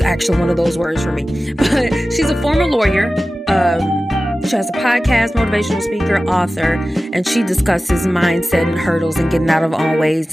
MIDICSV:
0, 0, Header, 1, 7, 480
1, 0, Start_track
1, 0, Tempo, 630915
1, 11, Time_signature, 4, 2, 24, 8
1, 7684, End_track
2, 0, Start_track
2, 0, Title_t, "Clean electric guitar"
2, 0, Program_c, 0, 27
2, 0, Note_on_c, 0, 70, 81
2, 701, Note_off_c, 0, 70, 0
2, 1461, Note_on_c, 0, 70, 68
2, 1700, Note_on_c, 0, 74, 74
2, 1702, Note_off_c, 0, 70, 0
2, 1941, Note_off_c, 0, 74, 0
2, 1943, Note_on_c, 0, 72, 83
2, 2159, Note_off_c, 0, 72, 0
2, 2183, Note_on_c, 0, 75, 91
2, 2533, Note_off_c, 0, 75, 0
2, 2533, Note_on_c, 0, 74, 91
2, 2661, Note_off_c, 0, 74, 0
2, 2664, Note_on_c, 0, 77, 100
2, 2851, Note_off_c, 0, 77, 0
2, 2854, Note_on_c, 0, 78, 64
2, 2896, Note_off_c, 0, 78, 0
2, 2903, Note_on_c, 0, 79, 86
2, 3137, Note_off_c, 0, 79, 0
2, 3140, Note_on_c, 0, 77, 94
2, 3584, Note_off_c, 0, 77, 0
2, 3623, Note_on_c, 0, 75, 85
2, 3860, Note_off_c, 0, 75, 0
2, 3863, Note_on_c, 0, 74, 89
2, 4079, Note_off_c, 0, 74, 0
2, 4101, Note_on_c, 0, 72, 73
2, 4339, Note_off_c, 0, 72, 0
2, 4342, Note_on_c, 0, 70, 68
2, 4785, Note_off_c, 0, 70, 0
2, 6260, Note_on_c, 0, 70, 69
2, 6478, Note_off_c, 0, 70, 0
2, 6499, Note_on_c, 0, 72, 98
2, 7222, Note_on_c, 0, 74, 84
2, 7236, Note_off_c, 0, 72, 0
2, 7285, Note_off_c, 0, 74, 0
2, 7466, Note_on_c, 0, 70, 77
2, 7684, Note_off_c, 0, 70, 0
2, 7684, End_track
3, 0, Start_track
3, 0, Title_t, "Clean electric guitar"
3, 0, Program_c, 1, 27
3, 245, Note_on_c, 1, 62, 60
3, 255, Note_on_c, 1, 58, 55
3, 262, Note_on_c, 1, 53, 59
3, 401, Note_off_c, 1, 62, 0
3, 406, Note_off_c, 1, 58, 0
3, 410, Note_off_c, 1, 53, 0
3, 727, Note_on_c, 1, 62, 64
3, 736, Note_on_c, 1, 58, 66
3, 744, Note_on_c, 1, 53, 55
3, 882, Note_off_c, 1, 62, 0
3, 886, Note_off_c, 1, 58, 0
3, 890, Note_off_c, 1, 53, 0
3, 1206, Note_on_c, 1, 62, 77
3, 1217, Note_on_c, 1, 58, 66
3, 1226, Note_on_c, 1, 53, 54
3, 1362, Note_off_c, 1, 62, 0
3, 1367, Note_off_c, 1, 58, 0
3, 1372, Note_off_c, 1, 53, 0
3, 1687, Note_on_c, 1, 62, 70
3, 1696, Note_on_c, 1, 58, 61
3, 1705, Note_on_c, 1, 53, 52
3, 1842, Note_off_c, 1, 62, 0
3, 1846, Note_off_c, 1, 58, 0
3, 1851, Note_off_c, 1, 53, 0
3, 2165, Note_on_c, 1, 67, 58
3, 2176, Note_on_c, 1, 63, 63
3, 2182, Note_on_c, 1, 58, 51
3, 2320, Note_off_c, 1, 67, 0
3, 2326, Note_off_c, 1, 63, 0
3, 2329, Note_off_c, 1, 58, 0
3, 2642, Note_on_c, 1, 67, 67
3, 2652, Note_on_c, 1, 63, 58
3, 2660, Note_on_c, 1, 58, 54
3, 2799, Note_off_c, 1, 67, 0
3, 2804, Note_off_c, 1, 63, 0
3, 2808, Note_off_c, 1, 58, 0
3, 3120, Note_on_c, 1, 67, 64
3, 3132, Note_on_c, 1, 63, 61
3, 3138, Note_on_c, 1, 58, 46
3, 3278, Note_off_c, 1, 67, 0
3, 3284, Note_off_c, 1, 63, 0
3, 3287, Note_off_c, 1, 58, 0
3, 3604, Note_on_c, 1, 67, 70
3, 3614, Note_on_c, 1, 63, 66
3, 3623, Note_on_c, 1, 58, 57
3, 3760, Note_off_c, 1, 67, 0
3, 3765, Note_off_c, 1, 63, 0
3, 3769, Note_off_c, 1, 58, 0
3, 4086, Note_on_c, 1, 67, 71
3, 4093, Note_on_c, 1, 63, 55
3, 4101, Note_on_c, 1, 58, 51
3, 4241, Note_off_c, 1, 67, 0
3, 4244, Note_off_c, 1, 63, 0
3, 4249, Note_off_c, 1, 58, 0
3, 4567, Note_on_c, 1, 67, 64
3, 4576, Note_on_c, 1, 63, 60
3, 4584, Note_on_c, 1, 58, 52
3, 4721, Note_off_c, 1, 67, 0
3, 4726, Note_off_c, 1, 63, 0
3, 4730, Note_off_c, 1, 58, 0
3, 5044, Note_on_c, 1, 67, 68
3, 5055, Note_on_c, 1, 63, 68
3, 5062, Note_on_c, 1, 58, 63
3, 5200, Note_off_c, 1, 67, 0
3, 5206, Note_off_c, 1, 63, 0
3, 5209, Note_off_c, 1, 58, 0
3, 5527, Note_on_c, 1, 67, 82
3, 5535, Note_on_c, 1, 63, 72
3, 5542, Note_on_c, 1, 58, 62
3, 5681, Note_off_c, 1, 67, 0
3, 5685, Note_off_c, 1, 63, 0
3, 5689, Note_off_c, 1, 58, 0
3, 6007, Note_on_c, 1, 67, 78
3, 6016, Note_on_c, 1, 63, 65
3, 6024, Note_on_c, 1, 58, 63
3, 6161, Note_off_c, 1, 67, 0
3, 6166, Note_off_c, 1, 63, 0
3, 6170, Note_off_c, 1, 58, 0
3, 6484, Note_on_c, 1, 67, 63
3, 6493, Note_on_c, 1, 63, 60
3, 6501, Note_on_c, 1, 58, 49
3, 6640, Note_off_c, 1, 67, 0
3, 6645, Note_off_c, 1, 63, 0
3, 6649, Note_off_c, 1, 58, 0
3, 6968, Note_on_c, 1, 67, 58
3, 6976, Note_on_c, 1, 63, 54
3, 6983, Note_on_c, 1, 58, 57
3, 7122, Note_off_c, 1, 67, 0
3, 7126, Note_off_c, 1, 63, 0
3, 7130, Note_off_c, 1, 58, 0
3, 7448, Note_on_c, 1, 67, 63
3, 7456, Note_on_c, 1, 63, 64
3, 7464, Note_on_c, 1, 58, 64
3, 7602, Note_off_c, 1, 67, 0
3, 7606, Note_off_c, 1, 63, 0
3, 7610, Note_off_c, 1, 58, 0
3, 7684, End_track
4, 0, Start_track
4, 0, Title_t, "Tine electric piano"
4, 0, Program_c, 2, 4
4, 0, Note_on_c, 2, 58, 72
4, 0, Note_on_c, 2, 62, 63
4, 0, Note_on_c, 2, 65, 61
4, 0, Note_on_c, 2, 72, 74
4, 186, Note_off_c, 2, 58, 0
4, 187, Note_off_c, 2, 62, 0
4, 188, Note_off_c, 2, 65, 0
4, 189, Note_off_c, 2, 72, 0
4, 249, Note_on_c, 2, 58, 63
4, 251, Note_on_c, 2, 62, 58
4, 253, Note_on_c, 2, 65, 54
4, 255, Note_on_c, 2, 70, 63
4, 666, Note_off_c, 2, 58, 0
4, 667, Note_off_c, 2, 62, 0
4, 669, Note_off_c, 2, 65, 0
4, 670, Note_off_c, 2, 70, 0
4, 730, Note_on_c, 2, 58, 75
4, 732, Note_on_c, 2, 62, 69
4, 734, Note_on_c, 2, 65, 70
4, 739, Note_on_c, 2, 69, 79
4, 1147, Note_off_c, 2, 58, 0
4, 1148, Note_off_c, 2, 62, 0
4, 1149, Note_off_c, 2, 65, 0
4, 1151, Note_off_c, 2, 69, 0
4, 1207, Note_on_c, 2, 58, 85
4, 1208, Note_on_c, 2, 62, 85
4, 1209, Note_on_c, 2, 65, 80
4, 1214, Note_on_c, 2, 69, 96
4, 1625, Note_off_c, 2, 58, 0
4, 1626, Note_off_c, 2, 62, 0
4, 1626, Note_off_c, 2, 65, 0
4, 1628, Note_off_c, 2, 69, 0
4, 1689, Note_on_c, 2, 58, 61
4, 1692, Note_on_c, 2, 62, 66
4, 1694, Note_on_c, 2, 65, 60
4, 1697, Note_on_c, 2, 69, 65
4, 1929, Note_off_c, 2, 58, 0
4, 1930, Note_off_c, 2, 62, 0
4, 1931, Note_off_c, 2, 65, 0
4, 1933, Note_off_c, 2, 69, 0
4, 2169, Note_on_c, 2, 58, 66
4, 2172, Note_on_c, 2, 60, 57
4, 2175, Note_on_c, 2, 63, 60
4, 2175, Note_on_c, 2, 67, 71
4, 2586, Note_off_c, 2, 58, 0
4, 2587, Note_off_c, 2, 60, 0
4, 2589, Note_off_c, 2, 63, 0
4, 2589, Note_off_c, 2, 67, 0
4, 2648, Note_on_c, 2, 58, 75
4, 2651, Note_on_c, 2, 62, 65
4, 2652, Note_on_c, 2, 63, 64
4, 2655, Note_on_c, 2, 67, 74
4, 3065, Note_off_c, 2, 58, 0
4, 3067, Note_off_c, 2, 62, 0
4, 3067, Note_off_c, 2, 63, 0
4, 3069, Note_off_c, 2, 67, 0
4, 3127, Note_on_c, 2, 58, 72
4, 3127, Note_on_c, 2, 62, 73
4, 3129, Note_on_c, 2, 63, 70
4, 3131, Note_on_c, 2, 67, 74
4, 3545, Note_off_c, 2, 58, 0
4, 3545, Note_off_c, 2, 62, 0
4, 3546, Note_off_c, 2, 63, 0
4, 3547, Note_off_c, 2, 67, 0
4, 3605, Note_on_c, 2, 58, 71
4, 3606, Note_on_c, 2, 60, 63
4, 3610, Note_on_c, 2, 63, 63
4, 3611, Note_on_c, 2, 67, 71
4, 4024, Note_off_c, 2, 58, 0
4, 4024, Note_off_c, 2, 60, 0
4, 4026, Note_off_c, 2, 63, 0
4, 4027, Note_off_c, 2, 67, 0
4, 4084, Note_on_c, 2, 58, 61
4, 4086, Note_on_c, 2, 62, 52
4, 4089, Note_on_c, 2, 63, 54
4, 4091, Note_on_c, 2, 67, 71
4, 4503, Note_off_c, 2, 58, 0
4, 4504, Note_off_c, 2, 62, 0
4, 4506, Note_off_c, 2, 63, 0
4, 4507, Note_off_c, 2, 67, 0
4, 4564, Note_on_c, 2, 58, 68
4, 4565, Note_on_c, 2, 62, 57
4, 4568, Note_on_c, 2, 63, 63
4, 4570, Note_on_c, 2, 67, 74
4, 4983, Note_off_c, 2, 58, 0
4, 4984, Note_off_c, 2, 62, 0
4, 4985, Note_off_c, 2, 63, 0
4, 4986, Note_off_c, 2, 67, 0
4, 5038, Note_on_c, 2, 58, 90
4, 5039, Note_on_c, 2, 62, 85
4, 5043, Note_on_c, 2, 63, 90
4, 5044, Note_on_c, 2, 67, 104
4, 5461, Note_off_c, 2, 58, 0
4, 5461, Note_off_c, 2, 62, 0
4, 5463, Note_off_c, 2, 63, 0
4, 5464, Note_off_c, 2, 67, 0
4, 5521, Note_on_c, 2, 58, 79
4, 5525, Note_on_c, 2, 62, 70
4, 5528, Note_on_c, 2, 63, 74
4, 5529, Note_on_c, 2, 67, 82
4, 5942, Note_off_c, 2, 58, 0
4, 5944, Note_off_c, 2, 62, 0
4, 5945, Note_off_c, 2, 63, 0
4, 5946, Note_off_c, 2, 67, 0
4, 6002, Note_on_c, 2, 58, 81
4, 6005, Note_on_c, 2, 62, 74
4, 6007, Note_on_c, 2, 63, 68
4, 6008, Note_on_c, 2, 67, 100
4, 6423, Note_off_c, 2, 58, 0
4, 6424, Note_off_c, 2, 62, 0
4, 6425, Note_off_c, 2, 63, 0
4, 6426, Note_off_c, 2, 67, 0
4, 6485, Note_on_c, 2, 58, 69
4, 6486, Note_on_c, 2, 62, 61
4, 6488, Note_on_c, 2, 63, 62
4, 6490, Note_on_c, 2, 67, 80
4, 6904, Note_off_c, 2, 58, 0
4, 6905, Note_off_c, 2, 62, 0
4, 6906, Note_off_c, 2, 63, 0
4, 6907, Note_off_c, 2, 67, 0
4, 6967, Note_on_c, 2, 58, 74
4, 6970, Note_on_c, 2, 62, 69
4, 6972, Note_on_c, 2, 63, 74
4, 6972, Note_on_c, 2, 67, 83
4, 7385, Note_off_c, 2, 58, 0
4, 7387, Note_off_c, 2, 62, 0
4, 7388, Note_off_c, 2, 63, 0
4, 7388, Note_off_c, 2, 67, 0
4, 7444, Note_on_c, 2, 58, 77
4, 7444, Note_on_c, 2, 62, 64
4, 7447, Note_on_c, 2, 63, 62
4, 7449, Note_on_c, 2, 67, 74
4, 7684, Note_off_c, 2, 58, 0
4, 7684, Note_off_c, 2, 62, 0
4, 7684, Note_off_c, 2, 63, 0
4, 7684, Note_off_c, 2, 67, 0
4, 7684, End_track
5, 0, Start_track
5, 0, Title_t, "Fingered electric bass"
5, 0, Program_c, 3, 33
5, 9, Note_on_c, 3, 31, 102
5, 123, Note_off_c, 3, 31, 0
5, 250, Note_on_c, 3, 36, 69
5, 567, Note_off_c, 3, 36, 0
5, 731, Note_on_c, 3, 36, 97
5, 935, Note_off_c, 3, 36, 0
5, 975, Note_on_c, 3, 38, 99
5, 1177, Note_off_c, 3, 38, 0
5, 1212, Note_on_c, 3, 33, 74
5, 1427, Note_off_c, 3, 33, 0
5, 1452, Note_on_c, 3, 34, 73
5, 1667, Note_off_c, 3, 34, 0
5, 1689, Note_on_c, 3, 36, 75
5, 1905, Note_off_c, 3, 36, 0
5, 1930, Note_on_c, 3, 36, 90
5, 2042, Note_off_c, 3, 36, 0
5, 2168, Note_on_c, 3, 41, 70
5, 2486, Note_off_c, 3, 41, 0
5, 2650, Note_on_c, 3, 41, 85
5, 2854, Note_off_c, 3, 41, 0
5, 2887, Note_on_c, 3, 43, 92
5, 3093, Note_off_c, 3, 43, 0
5, 3126, Note_on_c, 3, 36, 87
5, 3332, Note_off_c, 3, 36, 0
5, 3846, Note_on_c, 3, 36, 108
5, 3960, Note_off_c, 3, 36, 0
5, 4086, Note_on_c, 3, 41, 83
5, 4405, Note_off_c, 3, 41, 0
5, 4569, Note_on_c, 3, 41, 101
5, 4773, Note_off_c, 3, 41, 0
5, 4804, Note_on_c, 3, 43, 90
5, 5011, Note_off_c, 3, 43, 0
5, 5046, Note_on_c, 3, 36, 83
5, 5252, Note_off_c, 3, 36, 0
5, 5766, Note_on_c, 3, 36, 104
5, 5880, Note_off_c, 3, 36, 0
5, 6008, Note_on_c, 3, 41, 70
5, 6326, Note_off_c, 3, 41, 0
5, 6486, Note_on_c, 3, 41, 104
5, 6692, Note_off_c, 3, 41, 0
5, 6728, Note_on_c, 3, 43, 100
5, 6933, Note_off_c, 3, 43, 0
5, 6965, Note_on_c, 3, 36, 92
5, 7172, Note_off_c, 3, 36, 0
5, 7684, End_track
6, 0, Start_track
6, 0, Title_t, "Muted fingered electric bass strokes"
6, 625, Note_on_c, 9, 29, 37
6, 701, Note_off_c, 9, 29, 0
6, 2544, Note_on_c, 9, 29, 36
6, 2621, Note_off_c, 9, 29, 0
6, 4459, Note_on_c, 9, 29, 39
6, 4535, Note_off_c, 9, 29, 0
6, 6381, Note_on_c, 9, 29, 39
6, 6457, Note_off_c, 9, 29, 0
6, 7684, End_track
7, 0, Start_track
7, 0, Title_t, "Drums"
7, 8, Note_on_c, 9, 42, 88
7, 10, Note_on_c, 9, 36, 100
7, 85, Note_off_c, 9, 42, 0
7, 86, Note_off_c, 9, 36, 0
7, 249, Note_on_c, 9, 36, 72
7, 249, Note_on_c, 9, 42, 65
7, 325, Note_off_c, 9, 42, 0
7, 326, Note_off_c, 9, 36, 0
7, 488, Note_on_c, 9, 42, 83
7, 498, Note_on_c, 9, 38, 106
7, 564, Note_off_c, 9, 42, 0
7, 574, Note_off_c, 9, 38, 0
7, 731, Note_on_c, 9, 42, 56
7, 807, Note_off_c, 9, 42, 0
7, 971, Note_on_c, 9, 42, 76
7, 1047, Note_off_c, 9, 42, 0
7, 1209, Note_on_c, 9, 42, 48
7, 1285, Note_off_c, 9, 42, 0
7, 1447, Note_on_c, 9, 42, 69
7, 1457, Note_on_c, 9, 38, 96
7, 1523, Note_off_c, 9, 42, 0
7, 1533, Note_off_c, 9, 38, 0
7, 1688, Note_on_c, 9, 42, 55
7, 1764, Note_off_c, 9, 42, 0
7, 1926, Note_on_c, 9, 42, 75
7, 1928, Note_on_c, 9, 36, 102
7, 2002, Note_off_c, 9, 42, 0
7, 2005, Note_off_c, 9, 36, 0
7, 2167, Note_on_c, 9, 42, 55
7, 2168, Note_on_c, 9, 36, 86
7, 2243, Note_off_c, 9, 42, 0
7, 2244, Note_off_c, 9, 36, 0
7, 2406, Note_on_c, 9, 42, 80
7, 2416, Note_on_c, 9, 38, 98
7, 2482, Note_off_c, 9, 42, 0
7, 2492, Note_off_c, 9, 38, 0
7, 2647, Note_on_c, 9, 42, 62
7, 2723, Note_off_c, 9, 42, 0
7, 2886, Note_on_c, 9, 42, 75
7, 2962, Note_off_c, 9, 42, 0
7, 3125, Note_on_c, 9, 42, 55
7, 3201, Note_off_c, 9, 42, 0
7, 3368, Note_on_c, 9, 42, 68
7, 3378, Note_on_c, 9, 38, 94
7, 3444, Note_off_c, 9, 42, 0
7, 3454, Note_off_c, 9, 38, 0
7, 3605, Note_on_c, 9, 42, 63
7, 3681, Note_off_c, 9, 42, 0
7, 3846, Note_on_c, 9, 36, 91
7, 3847, Note_on_c, 9, 42, 78
7, 3922, Note_off_c, 9, 36, 0
7, 3923, Note_off_c, 9, 42, 0
7, 4085, Note_on_c, 9, 36, 85
7, 4086, Note_on_c, 9, 42, 65
7, 4161, Note_off_c, 9, 36, 0
7, 4162, Note_off_c, 9, 42, 0
7, 4326, Note_on_c, 9, 42, 79
7, 4336, Note_on_c, 9, 38, 109
7, 4402, Note_off_c, 9, 42, 0
7, 4412, Note_off_c, 9, 38, 0
7, 4564, Note_on_c, 9, 42, 63
7, 4640, Note_off_c, 9, 42, 0
7, 4806, Note_on_c, 9, 42, 76
7, 4882, Note_off_c, 9, 42, 0
7, 5047, Note_on_c, 9, 42, 54
7, 5123, Note_off_c, 9, 42, 0
7, 5288, Note_on_c, 9, 42, 75
7, 5298, Note_on_c, 9, 38, 102
7, 5364, Note_off_c, 9, 42, 0
7, 5374, Note_off_c, 9, 38, 0
7, 5527, Note_on_c, 9, 42, 60
7, 5603, Note_off_c, 9, 42, 0
7, 5767, Note_on_c, 9, 36, 102
7, 5768, Note_on_c, 9, 42, 72
7, 5843, Note_off_c, 9, 36, 0
7, 5844, Note_off_c, 9, 42, 0
7, 6006, Note_on_c, 9, 36, 79
7, 6009, Note_on_c, 9, 42, 57
7, 6083, Note_off_c, 9, 36, 0
7, 6085, Note_off_c, 9, 42, 0
7, 6247, Note_on_c, 9, 42, 70
7, 6257, Note_on_c, 9, 38, 109
7, 6323, Note_off_c, 9, 42, 0
7, 6333, Note_off_c, 9, 38, 0
7, 6490, Note_on_c, 9, 42, 57
7, 6566, Note_off_c, 9, 42, 0
7, 6730, Note_on_c, 9, 42, 72
7, 6806, Note_off_c, 9, 42, 0
7, 6969, Note_on_c, 9, 42, 52
7, 7046, Note_off_c, 9, 42, 0
7, 7210, Note_on_c, 9, 42, 71
7, 7220, Note_on_c, 9, 38, 102
7, 7286, Note_off_c, 9, 42, 0
7, 7296, Note_off_c, 9, 38, 0
7, 7451, Note_on_c, 9, 42, 64
7, 7527, Note_off_c, 9, 42, 0
7, 7684, End_track
0, 0, End_of_file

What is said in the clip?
actually one of those words for me, but she's a former lawyer. Um, she has a podcast, motivational speaker, author, and she discusses mindset and hurdles and getting out of own ways